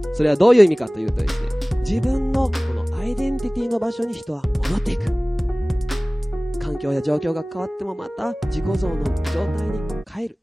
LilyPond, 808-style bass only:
\new Staff \with { instrumentName = "808-style bass" } { \clef bass \time 4/4 \key ees \minor \tempo 4 = 143 f,,8 r2 ees,,16 ees,,8. ges,,16 ees,,16 | ees,,8 bes,16 ees,,8. ees,4. des,,4~ | des,,8 r2 ees,,16 ees,,4 bes,16 | ees,,8. ees,,8 ees,16 ees,,2~ ees,,16 f,,16 |
r1 | ees,,8 bes,16 ees,,8. ees,4. des,,4 | }